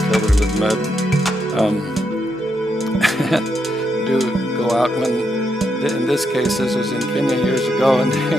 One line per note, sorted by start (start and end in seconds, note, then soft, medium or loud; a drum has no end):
0.00 1.50 D3 medium
0.00 0.05 F#3 loud
0.00 1.50 A3 medium
0.00 1.50 F#4 medium
0.00 1.50 A4 medium
0.00 1.53 B4 medium
0.00 closed hi-hat soft
0.14 clap loud
0.14 closed hi-hat soft
0.14 low conga medium
0.14 claves medium
0.19 closed hi-hat medium
0.24 closed hi-hat medium
0.28 0.37 D4 medium
0.28 kick loud
0.28 closed hi-hat medium
0.32 closed hi-hat soft
0.32 closed hi-hat medium
0.35 closed hi-hat soft
0.38 closed hi-hat medium
0.38 closed hi-hat soft
0.42 0.51 F#3 medium
0.42 closed hi-hat medium
0.42 claves medium
0.46 closed hi-hat soft
0.49 closed hi-hat soft
0.53 0.65 F#4 loud
0.53 closed hi-hat soft
0.56 closed hi-hat soft
0.70 closed hi-hat medium
0.84 0.97 F#3 medium
0.84 closed hi-hat soft
0.98 1.07 F#3 medium
0.98 closed hi-hat medium
1.12 1.21 F#3 medium
1.12 closed hi-hat soft
1.12 low conga loud
1.12 claves medium
1.16 closed hi-hat soft
1.19 closed hi-hat soft
1.23 clap loud
1.23 closed hi-hat soft
1.26 1.35 A4 medium
1.26 closed hi-hat medium
1.37 closed hi-hat soft
1.40 1.49 F#4 loud
1.40 closed hi-hat soft
1.50 closed hi-hat soft
1.54 5.99 C3 medium
1.54 1.60 A3 loud
1.54 8.38 E4 medium
1.54 5.99 A4 medium
1.54 8.38 B4 medium
1.59 closed hi-hat soft
1.82 1.91 C4 medium
1.96 2.05 A3 medium
1.96 closed hi-hat medium
1.96 low conga medium
2.10 2.19 E4 loud
2.39 2.47 A4 loud
2.53 2.65 A4 medium
2.67 2.75 A3 medium
2.81 2.86 A3 loud
2.81 closed hi-hat medium
2.95 low conga medium
3.09 3.17 C4 medium
3.09 closed hi-hat medium
3.23 3.31 A3 medium
3.37 3.45 E4 medium
3.37 closed hi-hat soft
3.46 closed hi-hat soft
3.55 closed hi-hat soft
3.65 3.73 A4 medium
3.65 closed hi-hat medium
3.79 3.91 A4 medium
3.93 4.01 A3 medium
4.07 4.12 A3 loud
4.21 closed hi-hat medium
4.35 4.43 C4 medium
4.35 low conga medium
4.49 4.57 A3 medium
4.63 4.71 E4 loud
4.70 closed hi-hat medium
4.91 4.99 A4 medium
5.05 5.18 A4 medium
5.05 closed hi-hat medium
5.19 5.27 A3 medium
5.33 5.38 A3 medium
5.61 5.69 C4 medium
5.61 closed hi-hat medium
5.61 low conga medium
5.75 5.83 A3 medium
5.89 5.97 E4 loud
5.89 closed hi-hat medium
6.03 8.38 D3 medium
6.03 8.38 G#4 medium
6.17 6.26 G#4 medium
6.31 6.44 G#4 medium
6.45 6.54 G#3 medium
6.45 closed hi-hat medium
6.45 low conga medium
6.49 low conga medium
6.52 low conga medium
6.56 low conga soft
6.59 6.64 G#3 loud
6.59 low conga soft
6.63 low conga soft
6.66 low conga soft
6.70 low conga soft
6.87 6.96 D4 medium
7.01 7.10 G#3 medium
7.01 closed hi-hat medium
7.15 7.24 E4 medium
7.29 closed hi-hat medium
7.43 7.52 G#4 loud
7.43 low conga medium
7.57 7.70 G#4 medium
7.57 closed hi-hat medium
7.71 7.80 G#3 medium
7.85 7.90 G#3 medium
8.13 8.22 D4 medium
8.13 closed hi-hat medium
8.27 8.36 G#3 medium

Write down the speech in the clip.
covered with mud. Um, do go out when in this case this was in kenya years ago and they